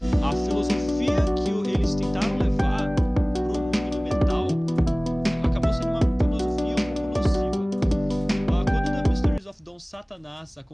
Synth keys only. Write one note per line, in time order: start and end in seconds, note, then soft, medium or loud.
0.00 0.68 B3 medium
0.13 0.49 D4 medium
0.32 1.26 F#4 medium
0.51 0.87 D4 medium
0.70 1.46 B3 medium
0.88 1.45 D4 medium
1.08 1.46 D5 loud
1.27 1.46 F#4 medium
1.45 2.21 G3 medium
1.65 2.02 B3 medium
1.83 2.78 D4 medium
2.03 2.40 B3 medium
2.22 2.98 G3 medium
2.41 2.97 B3 medium
2.59 2.97 G5 loud
2.79 2.98 D4 medium
2.98 3.73 B3 medium
3.16 3.53 D4 medium
3.35 4.28 F#4 medium
3.55 3.90 D4 medium
3.74 4.50 B3 medium
3.92 4.49 D4 medium
4.11 4.49 D5 medium
4.30 4.49 F#4 medium
4.50 5.24 E3 loud
4.68 5.05 B3 medium
4.87 5.81 E4 medium
5.06 5.43 B3 medium
5.25 6.01 E3 medium
5.44 6.00 B3 medium
5.63 6.01 E5 medium
5.82 6.01 E4 medium
6.01 6.76 B3 medium
6.21 6.57 D4 medium
6.40 7.34 F#4 medium
6.58 6.95 D4 medium
6.77 7.53 B3 medium
6.96 7.53 D4 medium
7.15 7.53 D5 loud
7.35 7.54 F#4 medium
7.53 8.28 G3 medium
7.72 8.09 B3 medium
7.91 8.86 D4 medium
8.11 8.48 B3 medium
8.29 9.05 G3 medium
8.49 9.04 B3 medium
8.67 9.05 G5 loud
8.87 9.05 D4 medium
9.05 9.38 B3 medium
9.24 9.38 D4 medium